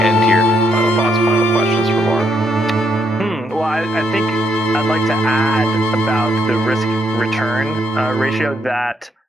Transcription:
Already playing: cello A2, viola F4, violin A4 A5
0.72 violin C6
0.99 violin F4 D6
1.58 violin G4
2.19 viola D4, violin A4
3.55 cello A2, viola E4, violin A4 C6

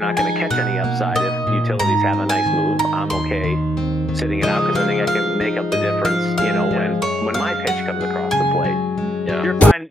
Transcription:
Already playing: steel-string acoustic guitar F3 G#3, mandolin G#5
0.17 steel-string acoustic guitar D#4, mandolin G#5
0.50 steel-string acoustic guitar B2, mandolin F#5
0.84 steel-string acoustic guitar A#3
1.15 steel-string acoustic guitar B2, mandolin D#5
1.47 steel-string acoustic guitar A#2
1.79 steel-string acoustic guitar G#2, mandolin A#5
2.13 steel-string acoustic guitar C4
2.29 mandolin G#5
2.46 steel-string acoustic guitar D#3
2.79 steel-string acoustic guitar D#4, mandolin A#5
3.10 steel-string acoustic guitar D#2, mandolin C6
3.44 steel-string acoustic guitar D#3
3.77 steel-string acoustic guitar C4
4.09 steel-string acoustic guitar D#3
4.41 steel-string acoustic guitar C#3 F3 G#3 D#4 F4, mandolin D#5
4.75 steel-string acoustic guitar G#3, mandolin F5
5.07 steel-string acoustic guitar F3, mandolin F5
5.41 steel-string acoustic guitar D#4
5.72 steel-string acoustic guitar G#2, mandolin D#5
6.05 steel-string acoustic guitar F3, mandolin F5
6.38 steel-string acoustic guitar G#3, mandolin F5
6.71 steel-string acoustic guitar F3
7.02 steel-string acoustic guitar F#2, mandolin C#5
7.34 steel-string acoustic guitar G#3, mandolin F5
7.67 steel-string acoustic guitar F#3, mandolin F#5
8.01 steel-string acoustic guitar G#4
8.31 steel-string acoustic guitar C#3, mandolin G#5
8.64 steel-string acoustic guitar F#3
8.98 steel-string acoustic guitar G#3
9.29 steel-string acoustic guitar F#3
9.61 picked electric bass G#1, steel-string acoustic guitar G#2 D#3 G#3 C#4 D#4 G#4, harmonium C#3 G#3 D#4, trumpet G#4, shaker

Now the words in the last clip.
not going to catch any upside if utilities have a nice move. I'm okay sitting it out because I think I can make up the difference, you know, yeah. when when my pitch comes across the plate. Yeah. You're fine